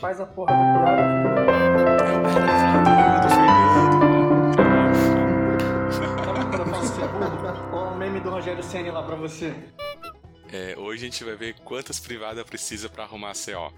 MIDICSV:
0, 0, Header, 1, 2, 480
1, 0, Start_track
1, 0, Key_signature, 0, "major"
1, 0, Tempo, 500835
1, 463, Time_signature, 2, 2, 24, 8
1, 2855, Tempo, 523560
1, 3815, Tempo, 555556
1, 9543, End_track
2, 0, Start_track
2, 0, Title_t, "Grand piano"
2, 0, Program_c, 0, 0
2, 460, Note_on_c, 0, 79, 62
2, 467, Note_on_c, 0, 48, 40
2, 701, Note_off_c, 0, 48, 0
2, 713, Note_on_c, 0, 52, 34
2, 717, Note_on_c, 0, 60, 31
2, 720, Note_on_c, 0, 67, 36
2, 790, Note_off_c, 0, 79, 0
2, 827, Note_on_c, 0, 77, 59
2, 885, Note_off_c, 0, 52, 0
2, 888, Note_off_c, 0, 60, 0
2, 890, Note_off_c, 0, 67, 0
2, 937, Note_on_c, 0, 76, 63
2, 945, Note_on_c, 0, 48, 39
2, 949, Note_off_c, 0, 77, 0
2, 1181, Note_off_c, 0, 48, 0
2, 1191, Note_on_c, 0, 55, 31
2, 1195, Note_on_c, 0, 60, 30
2, 1200, Note_on_c, 0, 70, 34
2, 1304, Note_off_c, 0, 76, 0
2, 1308, Note_on_c, 0, 74, 59
2, 1363, Note_off_c, 0, 55, 0
2, 1366, Note_off_c, 0, 60, 0
2, 1369, Note_off_c, 0, 70, 0
2, 1420, Note_on_c, 0, 72, 72
2, 1428, Note_on_c, 0, 41, 49
2, 1429, Note_off_c, 0, 74, 0
2, 1660, Note_off_c, 0, 41, 0
2, 1669, Note_on_c, 0, 53, 37
2, 1674, Note_on_c, 0, 60, 38
2, 1676, Note_on_c, 0, 69, 41
2, 1745, Note_off_c, 0, 72, 0
2, 1787, Note_on_c, 0, 76, 67
2, 1840, Note_off_c, 0, 53, 0
2, 1843, Note_off_c, 0, 60, 0
2, 1844, Note_off_c, 0, 69, 0
2, 1898, Note_on_c, 0, 74, 59
2, 1905, Note_off_c, 0, 76, 0
2, 1909, Note_on_c, 0, 53, 36
2, 1910, Note_on_c, 0, 60, 36
2, 1914, Note_on_c, 0, 69, 43
2, 2078, Note_off_c, 0, 53, 0
2, 2078, Note_off_c, 0, 60, 0
2, 2081, Note_off_c, 0, 69, 0
2, 2146, Note_on_c, 0, 53, 38
2, 2149, Note_on_c, 0, 60, 39
2, 2152, Note_on_c, 0, 69, 43
2, 2256, Note_off_c, 0, 74, 0
2, 2264, Note_on_c, 0, 72, 65
2, 2315, Note_off_c, 0, 53, 0
2, 2317, Note_off_c, 0, 60, 0
2, 2319, Note_off_c, 0, 69, 0
2, 2373, Note_on_c, 0, 81, 87
2, 2380, Note_off_c, 0, 72, 0
2, 2382, Note_on_c, 0, 41, 62
2, 2611, Note_off_c, 0, 41, 0
2, 2621, Note_on_c, 0, 53, 48
2, 2628, Note_on_c, 0, 62, 47
2, 2634, Note_on_c, 0, 69, 51
2, 2697, Note_off_c, 0, 81, 0
2, 2744, Note_on_c, 0, 79, 87
2, 2792, Note_off_c, 0, 53, 0
2, 2797, Note_off_c, 0, 62, 0
2, 2801, Note_off_c, 0, 69, 0
2, 2859, Note_on_c, 0, 78, 83
2, 2860, Note_off_c, 0, 79, 0
2, 2866, Note_on_c, 0, 42, 56
2, 3088, Note_off_c, 0, 42, 0
2, 3096, Note_on_c, 0, 51, 49
2, 3098, Note_on_c, 0, 60, 45
2, 3103, Note_on_c, 0, 69, 50
2, 3162, Note_on_c, 0, 81, 95
2, 3170, Note_off_c, 0, 78, 0
2, 3265, Note_off_c, 0, 51, 0
2, 3266, Note_off_c, 0, 60, 0
2, 3269, Note_off_c, 0, 69, 0
2, 3314, Note_on_c, 0, 83, 103
2, 3320, Note_on_c, 0, 43, 66
2, 3324, Note_off_c, 0, 81, 0
2, 3558, Note_off_c, 0, 43, 0
2, 3564, Note_on_c, 0, 50, 51
2, 3570, Note_on_c, 0, 62, 49
2, 3572, Note_on_c, 0, 65, 55
2, 3744, Note_off_c, 0, 50, 0
2, 3748, Note_off_c, 0, 62, 0
2, 3749, Note_off_c, 0, 65, 0
2, 3802, Note_on_c, 0, 74, 77
2, 3809, Note_off_c, 0, 83, 0
2, 3813, Note_on_c, 0, 50, 46
2, 3815, Note_on_c, 0, 62, 44
2, 3818, Note_on_c, 0, 65, 48
2, 3988, Note_off_c, 0, 50, 0
2, 3990, Note_off_c, 0, 62, 0
2, 3992, Note_off_c, 0, 65, 0
2, 4053, Note_on_c, 0, 50, 39
2, 4055, Note_on_c, 0, 62, 41
2, 4058, Note_on_c, 0, 65, 46
2, 4231, Note_off_c, 0, 50, 0
2, 4232, Note_off_c, 0, 62, 0
2, 4234, Note_off_c, 0, 65, 0
2, 4292, Note_on_c, 0, 36, 53
2, 4294, Note_on_c, 0, 43, 47
2, 4296, Note_off_c, 0, 74, 0
2, 4298, Note_on_c, 0, 52, 49
2, 4300, Note_on_c, 0, 72, 63
2, 4301, Note_on_c, 0, 55, 50
2, 4301, Note_on_c, 0, 60, 47
2, 4303, Note_on_c, 0, 64, 46
2, 4503, Control_c, 0, 64, 127
2, 7477, Note_off_c, 0, 36, 0
2, 7478, Note_off_c, 0, 43, 0
2, 7480, Note_off_c, 0, 52, 0
2, 7481, Note_off_c, 0, 55, 0
2, 7481, Note_off_c, 0, 72, 0
2, 7482, Note_off_c, 0, 60, 0
2, 7482, Note_off_c, 0, 64, 0
2, 8153, Control_c, 0, 64, 0
2, 9543, End_track
0, 0, End_of_file